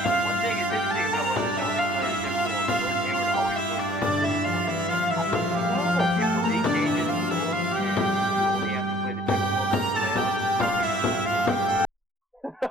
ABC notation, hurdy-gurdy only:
X:1
M:3/4
L:1/8
Q:1/4=137
K:Gdor
V:1 name="Hurdy-gurdy"
f3 g a b | d e f e f e | f3 g e d | d e f e f e |
f2 f g a b | d e f e f g- | g4- g z | g2 b a g2 |
f e2 f g2 |]